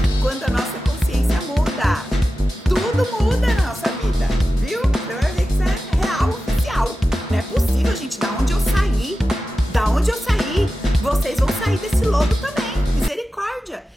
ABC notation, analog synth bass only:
X:1
M:4/4
L:1/16
Q:"Swing 16ths" 1/4=110
K:Gm
V:1 name="Analog synth bass" clef=bass
G,,,2 z C,, z4 B,,,2 z G,,, z G,, z ^F,,, | z G,,, z G,,, G,, G,, z D,, B,,,2 z3 G,,, F,,, =E,,, | F,,,2 z A,,, z4 G,,,2 z F,,, z F,, z =E,,, | z F,,, z F,,, F,, F,, z E,, C,,2 z3 A,,, F,,, ^F,,, |
G,,,2 z C,, z4 B,,,2 z G,,, z G,, z ^F,,, | z G,,, z G,,, G,, G,, z D,, B,,,2 z3 G,,, F,,, =E,,, |]